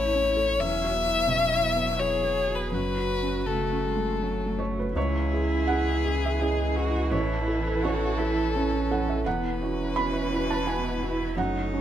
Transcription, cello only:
0, 0, Header, 1, 2, 480
1, 0, Start_track
1, 0, Key_signature, 4, "major"
1, 0, Tempo, 700935
1, 408, Time_signature, 3, 2, 24, 8
1, 1369, Tempo, 734394
1, 4249, Tempo, 707547
1, 7915, End_track
2, 0, Start_track
2, 0, Title_t, "Cello"
2, 0, Program_c, 0, 42
2, 0, Note_on_c, 0, 57, 53
2, 383, Note_off_c, 0, 57, 0
2, 411, Note_on_c, 0, 54, 65
2, 1824, Note_off_c, 0, 54, 0
2, 1851, Note_on_c, 0, 54, 51
2, 2324, Note_off_c, 0, 54, 0
2, 2334, Note_on_c, 0, 57, 49
2, 2572, Note_on_c, 0, 56, 51
2, 2582, Note_off_c, 0, 57, 0
2, 2822, Note_on_c, 0, 54, 49
2, 2831, Note_off_c, 0, 56, 0
2, 3060, Note_on_c, 0, 57, 49
2, 3069, Note_off_c, 0, 54, 0
2, 3286, Note_off_c, 0, 57, 0
2, 3290, Note_on_c, 0, 64, 81
2, 4243, Note_on_c, 0, 68, 64
2, 4253, Note_off_c, 0, 64, 0
2, 4489, Note_on_c, 0, 66, 68
2, 4499, Note_off_c, 0, 68, 0
2, 4726, Note_on_c, 0, 64, 66
2, 4736, Note_off_c, 0, 66, 0
2, 5214, Note_on_c, 0, 66, 67
2, 5224, Note_off_c, 0, 64, 0
2, 5453, Note_on_c, 0, 64, 65
2, 5463, Note_off_c, 0, 66, 0
2, 5688, Note_off_c, 0, 64, 0
2, 5692, Note_on_c, 0, 61, 63
2, 6189, Note_on_c, 0, 59, 59
2, 6199, Note_off_c, 0, 61, 0
2, 6424, Note_on_c, 0, 61, 63
2, 6434, Note_off_c, 0, 59, 0
2, 7137, Note_on_c, 0, 59, 61
2, 7147, Note_off_c, 0, 61, 0
2, 7378, Note_on_c, 0, 64, 64
2, 7388, Note_off_c, 0, 59, 0
2, 7615, Note_on_c, 0, 63, 69
2, 7625, Note_off_c, 0, 64, 0
2, 7915, Note_off_c, 0, 63, 0
2, 7915, End_track
0, 0, End_of_file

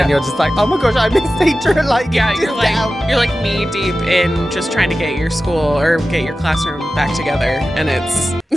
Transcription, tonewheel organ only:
0, 0, Header, 1, 2, 480
1, 0, Start_track
1, 0, Key_signature, 0, "minor"
1, 0, Tempo, 541859
1, 979, Time_signature, 4, 2, 24, 8
1, 7445, End_track
2, 0, Start_track
2, 0, Title_t, "Tonewheel organ"
2, 0, Program_c, 0, 16
2, 10, Note_on_c, 0, 55, 69
2, 12, Note_on_c, 0, 59, 64
2, 22, Note_on_c, 0, 60, 68
2, 23, Note_on_c, 0, 62, 76
2, 757, Note_off_c, 0, 55, 0
2, 759, Note_off_c, 0, 59, 0
2, 764, Note_off_c, 0, 60, 0
2, 764, Note_off_c, 0, 62, 0
2, 982, Note_on_c, 0, 55, 68
2, 987, Note_on_c, 0, 59, 58
2, 992, Note_on_c, 0, 60, 68
2, 995, Note_on_c, 0, 64, 77
2, 1724, Note_off_c, 0, 55, 0
2, 1726, Note_off_c, 0, 59, 0
2, 1729, Note_off_c, 0, 60, 0
2, 1730, Note_off_c, 0, 64, 0
2, 1942, Note_on_c, 0, 55, 71
2, 1948, Note_on_c, 0, 59, 68
2, 1951, Note_on_c, 0, 60, 65
2, 1953, Note_on_c, 0, 64, 79
2, 2684, Note_off_c, 0, 55, 0
2, 2687, Note_off_c, 0, 59, 0
2, 2688, Note_off_c, 0, 60, 0
2, 2689, Note_off_c, 0, 64, 0
2, 2902, Note_on_c, 0, 59, 69
2, 2904, Note_on_c, 0, 55, 71
2, 2907, Note_on_c, 0, 60, 64
2, 2910, Note_on_c, 0, 64, 74
2, 3644, Note_off_c, 0, 59, 0
2, 3645, Note_off_c, 0, 55, 0
2, 3647, Note_off_c, 0, 60, 0
2, 3648, Note_off_c, 0, 64, 0
2, 3854, Note_on_c, 0, 55, 83
2, 3860, Note_on_c, 0, 59, 83
2, 3868, Note_on_c, 0, 60, 74
2, 3868, Note_on_c, 0, 62, 96
2, 4600, Note_off_c, 0, 55, 0
2, 4603, Note_off_c, 0, 59, 0
2, 4608, Note_off_c, 0, 60, 0
2, 4608, Note_off_c, 0, 62, 0
2, 4816, Note_on_c, 0, 55, 83
2, 4817, Note_on_c, 0, 59, 72
2, 4819, Note_on_c, 0, 60, 79
2, 4827, Note_on_c, 0, 62, 88
2, 5562, Note_off_c, 0, 55, 0
2, 5562, Note_off_c, 0, 59, 0
2, 5563, Note_off_c, 0, 60, 0
2, 5567, Note_off_c, 0, 62, 0
2, 5773, Note_on_c, 0, 55, 76
2, 5776, Note_on_c, 0, 59, 64
2, 5780, Note_on_c, 0, 60, 64
2, 5787, Note_on_c, 0, 64, 78
2, 6520, Note_off_c, 0, 55, 0
2, 6522, Note_off_c, 0, 59, 0
2, 6524, Note_off_c, 0, 60, 0
2, 6527, Note_off_c, 0, 64, 0
2, 6732, Note_on_c, 0, 55, 68
2, 6737, Note_on_c, 0, 57, 65
2, 6741, Note_on_c, 0, 60, 61
2, 6743, Note_on_c, 0, 76, 76
2, 7445, Note_off_c, 0, 55, 0
2, 7445, Note_off_c, 0, 57, 0
2, 7445, Note_off_c, 0, 60, 0
2, 7445, Note_off_c, 0, 76, 0
2, 7445, End_track
0, 0, End_of_file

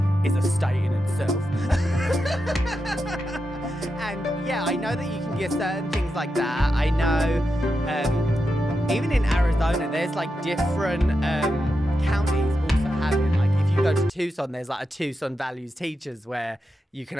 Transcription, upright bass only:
0, 0, Header, 1, 2, 480
1, 0, Start_track
1, 0, Key_signature, -1, "minor"
1, 0, Tempo, 845070
1, 490, Time_signature, 4, 2, 24, 8
1, 8007, End_track
2, 0, Start_track
2, 0, Title_t, "Upright bass"
2, 0, Program_c, 0, 32
2, 0, Note_on_c, 0, 43, 83
2, 950, Note_off_c, 0, 43, 0
2, 972, Note_on_c, 0, 41, 84
2, 1452, Note_off_c, 0, 41, 0
2, 1452, Note_on_c, 0, 33, 89
2, 3481, Note_off_c, 0, 33, 0
2, 3746, Note_on_c, 0, 33, 82
2, 4440, Note_off_c, 0, 33, 0
2, 4571, Note_on_c, 0, 33, 79
2, 5160, Note_off_c, 0, 33, 0
2, 5186, Note_on_c, 0, 33, 77
2, 5510, Note_off_c, 0, 33, 0
2, 6011, Note_on_c, 0, 41, 87
2, 6147, Note_off_c, 0, 41, 0
2, 6147, Note_on_c, 0, 38, 98
2, 6238, Note_off_c, 0, 38, 0
2, 6251, Note_on_c, 0, 38, 99
2, 7190, Note_off_c, 0, 38, 0
2, 7210, Note_on_c, 0, 38, 96
2, 7586, Note_off_c, 0, 38, 0
2, 7586, Note_on_c, 0, 43, 82
2, 8007, Note_off_c, 0, 43, 0
2, 8007, End_track
0, 0, End_of_file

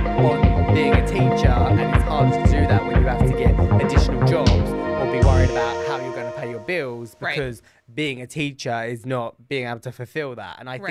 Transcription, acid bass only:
0, 0, Header, 1, 2, 480
1, 0, Start_track
1, 0, Key_signature, -4, "minor"
1, 0, Tempo, 504202
1, 411, Time_signature, 4, 2, 24, 8
1, 8227, End_track
2, 0, Start_track
2, 0, Title_t, "Acid bass"
2, 0, Program_c, 0, 38
2, 170, Note_on_c, 0, 48, 77
2, 271, Note_off_c, 0, 48, 0
2, 410, Note_on_c, 0, 41, 85
2, 477, Note_off_c, 0, 41, 0
2, 532, Note_on_c, 0, 41, 79
2, 597, Note_off_c, 0, 41, 0
2, 651, Note_on_c, 0, 44, 76
2, 718, Note_off_c, 0, 44, 0
2, 891, Note_on_c, 0, 39, 85
2, 958, Note_off_c, 0, 39, 0
2, 1131, Note_on_c, 0, 48, 77
2, 1231, Note_off_c, 0, 48, 0
2, 1371, Note_on_c, 0, 41, 85
2, 1438, Note_off_c, 0, 41, 0
2, 1493, Note_on_c, 0, 41, 76
2, 1558, Note_off_c, 0, 41, 0
2, 1611, Note_on_c, 0, 44, 82
2, 1678, Note_off_c, 0, 44, 0
2, 1851, Note_on_c, 0, 39, 86
2, 1918, Note_off_c, 0, 39, 0
2, 2092, Note_on_c, 0, 48, 78
2, 2192, Note_off_c, 0, 48, 0
2, 2332, Note_on_c, 0, 41, 85
2, 2398, Note_off_c, 0, 41, 0
2, 2453, Note_on_c, 0, 41, 79
2, 2518, Note_off_c, 0, 41, 0
2, 2572, Note_on_c, 0, 44, 76
2, 2638, Note_off_c, 0, 44, 0
2, 2811, Note_on_c, 0, 39, 85
2, 2878, Note_off_c, 0, 39, 0
2, 3052, Note_on_c, 0, 48, 75
2, 3152, Note_off_c, 0, 48, 0
2, 3292, Note_on_c, 0, 41, 87
2, 3358, Note_off_c, 0, 41, 0
2, 3413, Note_on_c, 0, 41, 77
2, 3478, Note_off_c, 0, 41, 0
2, 3532, Note_on_c, 0, 44, 80
2, 3598, Note_off_c, 0, 44, 0
2, 3772, Note_on_c, 0, 39, 83
2, 3838, Note_off_c, 0, 39, 0
2, 4012, Note_on_c, 0, 48, 75
2, 4112, Note_off_c, 0, 48, 0
2, 4251, Note_on_c, 0, 41, 95
2, 4386, Note_off_c, 0, 41, 0
2, 4972, Note_on_c, 0, 41, 92
2, 5194, Note_off_c, 0, 41, 0
2, 8227, End_track
0, 0, End_of_file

